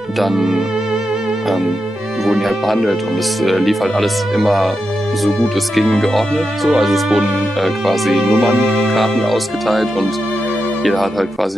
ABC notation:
X:1
M:4/4
L:1/16
Q:1/4=64
K:Am
V:1 name="Violin"
z2 c4 c4 c4 c2 | d2 d4 d4 d4 d2 | c8 d8 |]
V:2 name="Violin"
z8 d2 c6 | e2 d6 e4 B2 c2- | c4 e4 f2 d2 B2 A2 |]
V:3 name="Viola"
A8 G4 A4 | B4 ^G3 F E C D6 | G8 F8 |]
V:4 name="Cello" clef=bass
A,,4 A,,4 A,,4 A,,4 | ^G,,4 G,,4 G,,4 G,,4 | A,,8 D,,8 |]